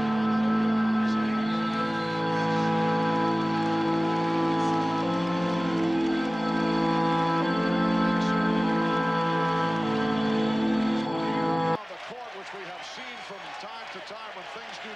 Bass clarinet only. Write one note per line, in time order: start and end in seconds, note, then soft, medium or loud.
0.00 1.16 D3 medium
1.42 3.79 E3 loud
3.83 5.04 E3 loud
5.03 5.96 F3 loud
6.22 7.44 E3 loud
7.42 8.65 F3 loud
8.64 9.85 E3 loud
9.83 10.76 D3 medium
11.05 11.76 E3 loud